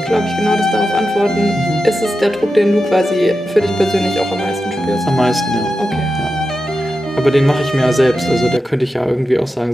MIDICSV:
0, 0, Header, 1, 3, 480
1, 0, Start_track
1, 0, Tempo, 781250
1, 774, Time_signature, 6, 3, 24, 8
1, 3160, Tempo, 749064
1, 5355, End_track
2, 0, Start_track
2, 0, Title_t, "Violin"
2, 0, Program_c, 0, 40
2, 37, Note_on_c, 0, 79, 100
2, 766, Note_off_c, 0, 79, 0
2, 769, Note_on_c, 0, 77, 89
2, 1255, Note_on_c, 0, 75, 75
2, 1264, Note_off_c, 0, 77, 0
2, 1372, Note_on_c, 0, 72, 67
2, 1381, Note_off_c, 0, 75, 0
2, 1484, Note_on_c, 0, 74, 84
2, 1493, Note_off_c, 0, 72, 0
2, 2200, Note_off_c, 0, 74, 0
2, 2205, Note_on_c, 0, 77, 98
2, 2696, Note_on_c, 0, 79, 73
2, 2705, Note_off_c, 0, 77, 0
2, 2929, Note_on_c, 0, 80, 87
2, 2938, Note_off_c, 0, 79, 0
2, 3649, Note_on_c, 0, 79, 88
2, 3658, Note_off_c, 0, 80, 0
2, 4024, Note_on_c, 0, 75, 81
2, 4033, Note_off_c, 0, 79, 0
2, 4139, Note_on_c, 0, 77, 72
2, 4148, Note_off_c, 0, 75, 0
2, 4376, Note_off_c, 0, 77, 0
2, 4384, Note_on_c, 0, 75, 91
2, 5079, Note_off_c, 0, 75, 0
2, 5097, Note_on_c, 0, 77, 92
2, 5355, Note_off_c, 0, 77, 0
2, 5355, End_track
3, 0, Start_track
3, 0, Title_t, "Grand piano"
3, 0, Program_c, 1, 0
3, 0, Control_c, 1, 64, 127
3, 45, Note_on_c, 1, 41, 57
3, 51, Control_c, 1, 64, 0
3, 177, Control_c, 1, 64, 127
3, 300, Note_on_c, 1, 65, 42
3, 549, Note_on_c, 1, 68, 38
3, 550, Note_on_c, 1, 72, 39
3, 684, Note_off_c, 1, 65, 0
3, 754, Note_off_c, 1, 41, 0
3, 759, Note_off_c, 1, 68, 0
3, 760, Note_off_c, 1, 72, 0
3, 783, Control_c, 1, 64, 0
3, 786, Note_on_c, 1, 41, 60
3, 898, Control_c, 1, 64, 127
3, 1019, Note_on_c, 1, 53, 45
3, 1260, Note_on_c, 1, 68, 50
3, 1391, Note_off_c, 1, 53, 0
3, 1490, Note_on_c, 1, 62, 53
3, 1629, Note_off_c, 1, 68, 0
3, 1730, Note_on_c, 1, 68, 49
3, 1865, Note_off_c, 1, 62, 0
3, 1968, Note_on_c, 1, 53, 41
3, 2107, Note_off_c, 1, 68, 0
3, 2180, Note_off_c, 1, 41, 0
3, 2204, Note_off_c, 1, 53, 0
3, 2210, Control_c, 1, 64, 0
3, 2212, Note_on_c, 1, 43, 64
3, 2310, Control_c, 1, 64, 127
3, 2458, Note_on_c, 1, 62, 44
3, 2699, Note_on_c, 1, 67, 42
3, 2703, Note_on_c, 1, 71, 46
3, 2838, Note_off_c, 1, 62, 0
3, 2908, Note_off_c, 1, 67, 0
3, 2910, Note_off_c, 1, 43, 0
3, 2910, Note_off_c, 1, 71, 0
3, 2928, Note_on_c, 1, 41, 60
3, 2934, Control_c, 1, 64, 0
3, 3024, Control_c, 1, 64, 127
3, 3171, Note_on_c, 1, 62, 45
3, 3413, Note_on_c, 1, 71, 37
3, 3414, Note_on_c, 1, 67, 36
3, 3554, Note_off_c, 1, 62, 0
3, 3626, Note_off_c, 1, 41, 0
3, 3627, Note_off_c, 1, 71, 0
3, 3628, Note_off_c, 1, 67, 0
3, 3654, Note_on_c, 1, 39, 65
3, 3658, Control_c, 1, 64, 0
3, 3767, Control_c, 1, 64, 127
3, 3898, Note_on_c, 1, 51, 45
3, 4141, Note_on_c, 1, 67, 51
3, 4281, Note_off_c, 1, 51, 0
3, 4381, Note_on_c, 1, 63, 50
3, 4521, Note_off_c, 1, 67, 0
3, 4617, Note_on_c, 1, 67, 47
3, 4761, Note_off_c, 1, 63, 0
3, 4860, Note_on_c, 1, 51, 37
3, 4996, Note_off_c, 1, 67, 0
3, 5066, Note_off_c, 1, 39, 0
3, 5087, Note_on_c, 1, 41, 61
3, 5092, Note_off_c, 1, 51, 0
3, 5097, Control_c, 1, 64, 0
3, 5211, Control_c, 1, 64, 127
3, 5325, Note_on_c, 1, 62, 43
3, 5355, Note_off_c, 1, 41, 0
3, 5355, Note_off_c, 1, 62, 0
3, 5355, End_track
0, 0, End_of_file